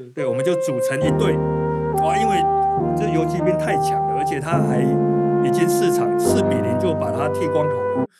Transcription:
0.19 flugelhorn C5
1.01 grand piano D#2 D#3 G3 C4
1.06 grand piano F4, flugelhorn A#4
1.94 flugelhorn G4
2.77 grand piano D#3 F3 A#3 D#4, flugelhorn F4
3.39 flugelhorn D#4
3.68 flugelhorn G4
4.51 grand piano D2 D3 G#3 C4 F4, flugelhorn F4
6.25 grand piano G2 F3 G3 B3 D#4 F4
6.29 flugelhorn D#4
7.16 flugelhorn B4
7.95 grand piano C3 G3
8.01 grand piano A#3

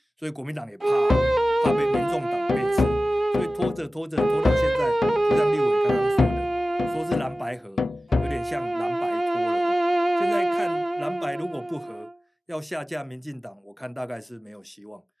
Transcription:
0.82 kamancheh G#4
1.10 kamancheh C5, frame drum
1.37 kamancheh A#4
1.66 kamancheh G#4, frame drum
1.94 kamancheh F4, frame drum
2.23 kamancheh F4
2.50 kamancheh G4, frame drum
2.78 kamancheh G#4, frame drum
3.34 frame drum
3.62 frame drum
4.18 kamancheh G#4, frame drum
4.45 kamancheh C5, frame drum
4.75 kamancheh A#4
5.02 kamancheh G#4, frame drum
5.09 kamancheh A#4
5.17 kamancheh G#4
5.31 frame drum
5.59 kamancheh G#4
5.89 kamancheh G4, frame drum
6.18 kamancheh F4, frame drum
6.80 frame drum
7.12 frame drum
7.78 frame drum
8.12 kamancheh F4, frame drum

